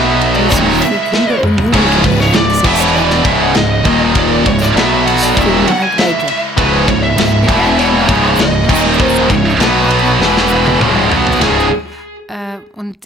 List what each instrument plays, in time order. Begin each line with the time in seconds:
Already playing: picked electric bass B1, distorted electric guitar B2 F#3 B3, pipe organ B2 F#3 F#4 B4, lead electric guitar E5
0.21 ride
0.35 lead electric guitar D5
0.51 picked electric bass D#1, distorted electric guitar D#2 A#2 D#3, pipe organ C#3 G#3 E4 G#4, lead electric guitar C#5, kick, ride
0.81 lead electric guitar E5, ride
1.14 snare
1.43 mid tom
1.58 floor tom
1.73 picked electric bass C#1, distorted electric guitar C#2 G#2 C#3, lead electric guitar C#5, kick, crash, ride
2.04 picked electric bass C#1, distorted electric guitar C#2 G#2, lead electric guitar B4, kick, ride
2.20 lead electric guitar C#5, snare
2.34 picked electric bass C#1, distorted electric guitar C#2 G#2, lead electric guitar D5, snare, ride
2.64 picked electric bass E1, distorted electric guitar E2 B2 E3, pipe organ B2 E3 B4, lead electric guitar E5, kick, crash
2.80 lead electric guitar C#5
2.95 lead electric guitar D5
3.11 snare
3.24 picked electric bass C#1, distorted electric guitar C#2 G#2 C#3, pipe organ C#3 G#3 C#5, lead electric guitar E5, kick, ride
3.42 lead electric guitar F#5
3.55 picked electric bass C#1, distorted electric guitar C#2 G#2, lead electric guitar D#5, snare, ride
3.85 picked electric bass D#1, distorted electric guitar D#2 A#2 D#3, pipe organ A#2 A#3 D#4 A#4, kick, ride
4.15 lead electric guitar D5, kick, ride
4.45 picked electric bass C#1, distorted electric guitar C#2 G#2, pipe organ C#3 G#3 E4 C#5, lead electric guitar C#5, kick, ride
4.62 lead electric guitar D5, snare
4.75 picked electric bass B1, distorted electric guitar B2 F#3 B3, pipe organ B2 F#3 F#4 B4, lead electric guitar E5, snare, ride
5.06 lead electric guitar F#5, ride
5.23 lead electric guitar D5
5.35 picked electric bass D#1, distorted electric guitar D#2 A#2 D#3, pipe organ C#3 G#3 E4 C#5, lead electric guitar E5, kick, ride
5.67 lead electric guitar F#5, ride
5.82 lead electric guitar G#5
5.98 lead electric guitar E5, snare, ride
6.28 ride
6.57 picked electric bass C#1, distorted electric guitar C#2 G#2 C#3, lead electric guitar B4, kick, ride
6.87 picked electric bass C#1, distorted electric guitar C#2 G#2, lead electric guitar C#5, kick, ride
7.03 lead electric guitar E5
7.16 picked electric bass C#1, distorted electric guitar C#2 G#2, snare, ride
7.47 picked electric bass E1, distorted electric guitar E2 B2 E3, pipe organ B2 E3 E4 B4, kick, ride
7.79 lead electric guitar C#5, ride
8.07 picked electric bass C#1, distorted electric guitar C#2 G#2 C#3, pipe organ C#3 G#3 C#5, kick, ride
8.38 picked electric bass C#1, distorted electric guitar C#2 G#2, lead electric guitar D#5, snare, ride
8.67 picked electric bass D#1, distorted electric guitar D#2 A#2 D#3, pipe organ A#2 A#3 D#4 D#5, kick, crash
9.00 lead electric guitar C5, kick
9.29 picked electric bass C#1, distorted electric guitar C#2 G#2, pipe organ C#3 G#3 E4 C#5, lead electric guitar C#5, kick, ride
9.59 picked electric bass B1, distorted electric guitar B2 F#3 B3, pipe organ B2 F#3 F#4 B4, lead electric guitar B4, snare, ride
9.90 ride
10.19 picked electric bass E1, distorted electric guitar E2 B2 E3, pipe organ E3 E4, snare
10.37 snare
10.67 high tom
10.80 picked electric bass C#1, distorted electric guitar C#2 G#2 C#3, pipe organ C#3 G#3 C#5, mid tom
11.10 picked electric bass B1, distorted electric guitar B2 F#3 B3, floor tom
11.27 floor tom
11.40 picked electric bass C#1, distorted electric guitar C#2 G#2 C#3, pipe organ C#3 G#3 E4 C#5, lead electric guitar G#4, snare, floor tom, ride bell